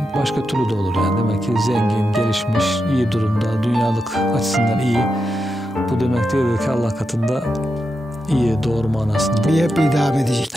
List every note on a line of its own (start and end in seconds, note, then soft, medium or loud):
0.00 0.12 G#2 soft
0.00 0.16 D#5 medium
0.00 0.14 G5 medium
0.14 0.91 D#3 soft
0.14 0.92 C4 soft
0.14 0.92 G#4 soft
0.14 0.55 G#5 medium
0.54 0.95 A#5 medium
0.96 1.73 G2 medium
0.96 1.71 D#3 soft
0.96 1.72 D#4 soft
0.96 1.72 A#4 soft
0.96 1.55 C6 medium
1.56 1.75 A#5 medium
1.75 2.53 G#2 medium
1.75 2.51 G#3 soft
1.75 2.52 D#4 soft
1.75 2.52 C5 soft
1.75 2.15 G#5 medium
2.14 2.55 D#5 medium
2.55 3.33 F#2 medium
2.55 3.75 D5 medium
3.35 4.11 A3 soft
3.35 4.11 D4 soft
3.35 4.11 C5 soft
3.74 4.14 A5 medium
4.14 4.93 G2 medium
4.14 4.91 A#3 soft
4.14 4.92 D4 soft
4.14 4.92 A#4 soft
4.14 4.55 G5 medium
4.54 4.95 F5 medium
4.94 5.74 G2 medium
4.94 5.72 C4 soft
4.94 5.72 D#4 soft
4.94 5.73 A4 soft
4.94 5.76 G5 medium
5.75 6.56 F#2 medium
5.75 6.17 A4 medium
6.16 6.58 C5 medium
6.58 7.40 A3 soft
6.58 7.40 D4 soft
6.58 7.40 A4 soft
6.58 7.22 D5 medium
7.23 7.44 D#5 medium
7.44 8.28 D2 soft
7.44 8.27 A3 soft
7.44 8.27 D4 soft
7.44 8.28 G4 soft
7.44 8.31 D5 medium
8.30 9.13 D2 soft
8.30 9.12 A3 soft
8.30 9.12 D4 soft
8.30 9.12 F#4 soft
9.15 9.42 G2 soft
9.15 9.77 D5 medium
9.43 9.68 A#3 soft
9.43 9.68 D4 soft
9.43 9.68 G4 soft
9.70 9.95 A#3 soft
9.70 9.95 D4 soft
9.70 9.95 G4 soft
9.77 9.98 F5 medium
9.97 10.22 A#3 soft
9.97 10.22 D4 soft
9.97 10.23 G4 soft
9.97 10.45 G5 medium
10.25 10.45 A#3 soft
10.25 10.45 D4 soft
10.25 10.45 G4 soft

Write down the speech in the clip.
başka türlü de olur yani. Demek ki zengin, gelişmiş, iyi durumda, dünyalık açısından iyi. Bu demek değildir ki Allah katında iyi, doğru manasında. Bir hep böyle devam edecek.